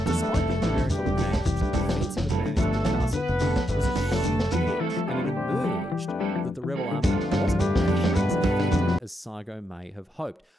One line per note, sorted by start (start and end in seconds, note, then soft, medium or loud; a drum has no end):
0.05 0.21 E2 medium
0.05 0.24 F3 medium
0.05 0.23 F3 medium
0.05 0.86 A3 medium
0.05 0.24 B3 medium
0.05 0.24 D4 medium
0.05 0.86 A4 loud
0.05 0.24 A4 medium
0.05 snare soft
0.05 closed hi-hat soft
0.05 high conga medium
0.05 low conga medium
0.05 shekere medium
0.22 0.34 A3 medium
0.22 0.34 D4 medium
0.22 0.35 G4 medium
0.22 0.35 B4 medium
0.22 shekere soft
0.34 0.60 F1 loud
0.34 0.43 E3 medium
0.34 0.52 G3 medium
0.34 0.53 C4 medium
0.34 0.53 E4 medium
0.34 0.53 A4 medium
0.34 kick medium
0.34 snare soft
0.34 closed hi-hat medium
0.34 shekere medium
0.50 0.66 F3 medium
0.50 snare soft
0.50 shekere soft
0.62 0.88 A1 medium
0.62 0.80 G3 medium
0.62 0.76 A3 medium
0.62 0.80 C4 medium
0.62 0.76 D4 medium
0.62 0.81 E4 medium
0.62 0.76 G4 medium
0.62 0.81 A4 medium
0.62 0.76 B4 medium
0.62 snare medium
0.62 closed hi-hat soft
0.62 high conga medium
0.62 shekere medium
0.77 0.94 D3 medium
0.77 kick medium
0.77 snare soft
0.77 closed hi-hat medium
0.77 shekere soft
0.90 1.31 G3 medium
0.90 1.20 A3 medium
0.90 1.20 D4 medium
0.90 1.20 G4 medium
0.90 1.31 G4 medium
0.90 1.20 B4 medium
0.90 closed hi-hat medium
0.90 low conga medium
0.90 shekere medium
1.05 1.43 E1 medium
1.05 1.13 C3 medium
1.05 high conga medium
1.05 shekere soft
1.17 1.34 F3 medium
1.17 1.35 G3 soft
1.17 1.36 C4 medium
1.17 1.36 E4 medium
1.17 1.36 A4 medium
1.17 open hi-hat medium
1.17 low conga medium
1.17 shekere medium
1.33 2.14 G3 medium
1.33 2.14 G4 medium
1.33 kick medium
1.33 snare medium
1.33 closed hi-hat medium
1.33 shekere soft
1.45 1.60 F1 medium
1.45 1.62 E3 medium
1.45 kick medium
1.45 closed hi-hat medium
1.45 shekere medium
1.61 2.01 A3 medium
1.61 2.02 D4 medium
1.61 2.02 G4 medium
1.61 2.02 B4 medium
1.61 kick medium
1.61 high conga medium
1.61 shekere soft
1.73 1.99 E1 medium
1.73 1.91 G3 medium
1.73 1.83 G3 medium
1.73 1.92 C4 medium
1.73 1.92 E4 medium
1.73 1.92 A4 medium
1.73 kick medium
1.73 closed hi-hat soft
1.73 high conga medium
1.73 shekere medium
1.89 2.06 F3 medium
1.89 snare medium
1.89 closed hi-hat soft
1.89 shekere soft
2.01 closed hi-hat medium
2.01 high conga medium
2.01 low conga medium
2.01 shekere medium
2.17 2.43 F1 medium
2.17 2.34 E3 medium
2.17 snare medium
2.17 shekere soft
2.29 2.47 G3 medium
2.29 2.48 C4 medium
2.29 2.48 E4 medium
2.29 2.48 A4 medium
2.29 closed hi-hat soft
2.29 high conga medium
2.29 low conga medium
2.29 shekere medium
2.45 2.53 D3 medium
2.45 shekere soft
2.57 2.82 G1 loud
2.57 2.75 F3 medium
2.57 2.94 A3 medium
2.57 3.09 A3 medium
2.57 2.75 B3 medium
2.57 2.75 D4 medium
2.57 2.94 D4 medium
2.57 2.94 G4 medium
2.57 2.75 A4 medium
2.57 3.09 A4 loud
2.57 2.94 B4 medium
2.57 kick medium
2.57 closed hi-hat medium
2.57 shekere medium
2.73 snare soft
2.73 shekere soft
2.84 3.10 B1 medium
2.84 3.02 E3 medium
2.84 3.03 F3 medium
2.84 3.03 B3 medium
2.84 3.03 D4 medium
2.84 3.03 A4 medium
2.84 snare medium
2.84 closed hi-hat soft
2.84 high conga medium
2.84 shekere medium
3.00 kick medium
3.00 shekere soft
3.12 3.30 D3 medium
3.12 3.65 B3 medium
3.12 3.65 B4 loud
3.12 closed hi-hat medium
3.12 shekere medium
3.28 3.54 F1 loud
3.28 shekere soft
3.40 3.51 D3 medium
3.40 3.59 F3 medium
3.40 3.54 A3 medium
3.40 3.59 B3 medium
3.40 3.54 D4 medium
3.40 3.59 D4 medium
3.40 3.55 G4 medium
3.40 3.55 A4 medium
3.40 3.59 A4 medium
3.40 snare soft
3.40 open hi-hat medium
3.40 low conga medium
3.40 shekere medium
3.56 3.73 F3 medium
3.56 kick medium
3.56 snare medium
3.56 closed hi-hat soft
3.56 shekere soft
3.68 3.83 G1 medium
3.68 3.88 A3 medium
3.68 4.10 B3 medium
3.68 3.88 D4 medium
3.68 3.88 G4 medium
3.68 3.88 A4 medium
3.68 4.10 B4 medium
3.68 closed hi-hat medium
3.68 shekere medium
3.83 kick medium
3.83 snare soft
3.83 high conga medium
3.83 shekere soft
3.96 4.48 F1 medium
3.96 4.12 F3 medium
3.96 4.11 B3 medium
3.96 4.11 D4 medium
3.96 4.10 A4 medium
3.96 snare soft
3.96 closed hi-hat soft
3.96 high conga medium
3.96 shekere medium
4.11 4.20 F3 medium
4.11 4.36 A3 medium
4.11 4.51 A3 medium
4.11 4.28 B3 soft
4.11 4.36 D4 medium
4.11 4.27 D4 soft
4.11 4.36 G4 medium
4.11 4.27 A4 soft
4.11 4.51 A4 loud
4.11 4.36 B4 medium
4.11 snare medium
4.11 shekere soft
4.24 4.41 D3 medium
4.24 closed hi-hat medium
4.24 high conga medium
4.24 low conga medium
4.24 shekere medium
4.39 snare medium
4.39 shekere soft
4.51 4.67 E2 medium
4.51 4.69 F3 medium
4.51 4.70 B3 medium
4.51 4.81 B3 medium
4.51 4.70 D4 medium
4.51 4.71 A4 medium
4.51 4.81 B4 loud
4.51 muted clean electric guitar stroke medium
4.51 closed hi-hat soft
4.51 high conga medium
4.51 low conga medium
4.51 shekere medium
4.67 4.80 A3 medium
4.67 4.80 D4 medium
4.67 4.80 G4 medium
4.67 4.80 B4 medium
4.67 shekere soft
4.79 4.90 E3 medium
4.79 4.98 G3 medium
4.79 5.08 A3 medium
4.79 4.98 C4 medium
4.79 4.98 E4 medium
4.79 4.98 A4 medium
4.79 5.08 A4 medium
4.97 5.13 F3 medium
5.08 5.22 F2 medium
5.08 5.24 F3 medium
5.08 5.26 G3 medium
5.08 5.22 A3 medium
5.08 5.26 C4 medium
5.08 5.22 D4 medium
5.08 5.26 E4 medium
5.08 5.24 F4 medium
5.08 5.22 G4 medium
5.08 5.27 A4 medium
5.08 5.22 B4 medium
5.25 5.41 D3 medium
5.25 6.36 G3 medium
5.25 6.36 G4 medium
5.36 5.67 F2 medium
5.36 5.67 A3 medium
5.36 5.67 D4 medium
5.36 5.67 G4 medium
5.36 5.67 C5 medium
5.52 5.59 C3 medium
5.64 5.81 F3 medium
5.64 5.82 G3 soft
5.64 5.82 C4 medium
5.64 5.82 E4 medium
5.64 5.83 A4 medium
5.92 6.08 E3 medium
6.08 6.49 F2 medium
6.08 6.49 A3 medium
6.08 6.49 D4 medium
6.08 6.49 G4 medium
6.08 6.49 B4 medium
6.20 6.38 G3 medium
6.20 6.30 G3 medium
6.20 6.38 C4 medium
6.20 6.38 E4 medium
6.20 6.38 A4 medium
6.36 6.52 F3 medium
6.64 6.80 E3 medium
6.75 6.93 G3 medium
6.75 6.94 C4 medium
6.75 6.94 E4 medium
6.75 6.94 A4 medium
6.91 6.99 D3 medium
7.03 7.56 F2 medium
7.03 7.18 G2 medium
7.03 7.62 D3 medium
7.03 7.21 F3 medium
7.03 7.57 F3 medium
7.03 7.21 G3 medium
7.03 7.29 A3 medium
7.03 7.22 B3 medium
7.03 7.22 D4 medium
7.03 7.29 D4 medium
7.03 7.57 F4 medium
7.03 7.29 G4 medium
7.03 7.22 A4 medium
7.03 7.29 B4 medium
7.03 kick medium
7.03 ride bell medium
7.03 high conga soft
7.03 shekere medium
7.20 muted fingered electric bass stroke soft
7.20 snare soft
7.31 7.72 G2 medium
7.31 7.41 D3 medium
7.31 7.50 F3 medium
7.31 7.50 B3 medium
7.31 7.50 D4 medium
7.31 7.51 A4 medium
7.31 snare medium
7.31 ride bell soft
7.31 high conga medium
7.31 shekere soft
7.48 7.65 E3 medium
7.48 kick medium
7.59 8.16 G2 medium
7.59 8.20 D3 medium
7.59 8.16 G3 medium
7.59 7.84 A3 medium
7.59 7.85 D4 medium
7.59 8.16 G4 loud
7.59 7.85 G4 medium
7.59 7.85 B4 medium
7.59 ride bell medium
7.59 high conga soft
7.59 low conga medium
7.59 shekere medium
7.75 8.12 F2 medium
7.75 7.83 F3 medium
7.75 kick medium
7.75 snare medium
7.88 8.03 F3 medium
7.88 8.04 G3 medium
7.88 8.04 B3 medium
7.88 8.03 D4 medium
7.88 8.02 A4 medium
7.88 ride bell medium
7.88 high conga medium
7.88 low conga medium
7.88 shekere soft
8.03 8.20 B3 soft
8.03 8.19 D4 soft
8.03 8.19 A4 soft
8.03 snare medium
8.03 ride bell medium
8.03 high conga medium
8.15 8.31 G2 medium
8.15 8.98 B2 medium
8.15 8.98 G3 medium
8.15 8.40 A3 medium
8.15 8.98 B3 medium
8.15 8.41 D4 medium
8.15 8.41 G4 medium
8.15 8.98 B4 loud
8.15 8.41 B4 medium
8.15 ride bell medium
8.15 high conga soft
8.15 shekere medium
8.31 8.48 E3 medium
8.31 muted fingered electric bass stroke soft
8.31 high conga medium
8.43 8.69 G2 medium
8.43 8.59 F3 medium
8.43 8.59 B3 medium
8.43 8.59 D4 medium
8.43 8.58 A4 medium
8.43 kick medium
8.43 ride bell medium
8.43 high conga loud
8.43 shekere soft
8.59 8.67 D3 medium
8.59 8.75 B3 soft
8.59 8.75 D4 soft
8.59 8.75 A4 soft
8.59 snare soft
8.59 ride bell medium
8.71 8.98 F2 loud
8.71 8.81 D3 medium
8.71 8.96 A3 medium
8.71 8.96 D4 medium
8.71 8.96 G4 medium
8.71 8.96 B4 medium
8.71 ride bell medium
8.71 high conga medium
8.71 shekere medium
8.87 8.95 F3 medium
8.87 snare soft